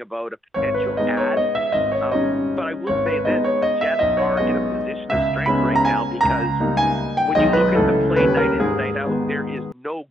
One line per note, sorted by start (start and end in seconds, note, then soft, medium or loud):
0.54 0.97 G#1 soft
0.54 0.76 C#5 medium
0.74 0.97 B4 soft
0.97 1.71 G#3 soft
0.97 1.71 B3 soft
0.97 1.71 D#4 soft
0.97 1.19 D#5 soft
1.17 1.37 C#5 medium
1.37 1.56 D#5 medium
1.55 1.74 E5 medium
1.72 2.11 G#1 soft
1.72 1.92 D#5 medium
1.92 2.12 C#5 medium
2.12 2.85 G3 soft
2.12 2.85 C#4 soft
2.12 2.85 D#4 soft
2.12 2.88 D#5 medium
2.87 3.24 G#1 soft
2.87 3.06 C#5 medium
3.06 3.25 B4 soft
3.25 3.97 G#3 soft
3.25 3.97 B3 soft
3.25 3.97 D#4 soft
3.25 3.45 D#5 medium
3.44 3.64 C#5 medium
3.62 3.82 D#5 medium
3.81 4.00 E5 medium
3.99 4.37 B1 soft
3.99 4.18 D#5 medium
4.17 4.37 C#5 medium
4.37 5.07 G#3 soft
4.37 5.07 B3 soft
4.37 5.07 D#4 soft
4.37 5.10 D#5 medium
5.10 5.47 C#2 soft
5.10 5.47 E5 medium
5.46 6.18 G#3 soft
5.46 6.19 B3 soft
5.46 6.19 C#4 soft
5.46 5.76 B5 medium
5.75 5.85 A#5 medium
5.85 6.22 G#5 medium
6.21 6.58 C#2 soft
6.21 6.78 A#5 medium
6.60 7.34 G3 soft
6.60 7.34 A#3 soft
6.60 7.34 D#4 soft
6.77 7.18 G#5 medium
7.17 7.36 G5 medium
7.35 7.75 B1 soft
7.35 7.72 D#3 soft
7.35 7.72 G#3 soft
7.35 7.72 D#4 soft
7.35 7.55 D#5 medium
7.53 7.75 B4 medium
7.75 8.17 C#2 soft
7.75 8.15 E3 soft
7.75 8.15 A3 soft
7.75 8.15 C#4 soft
7.75 8.18 A4 medium
8.16 8.60 D#2 soft
8.16 8.57 D#3 soft
8.16 8.57 G3 soft
8.16 8.57 C#4 soft
8.16 8.39 B4 medium
8.37 8.60 A#4 medium
8.60 9.05 G#2 soft
8.60 9.72 G#4 medium
9.06 9.72 D#3 soft
9.06 9.72 G#3 soft
9.06 9.72 B3 soft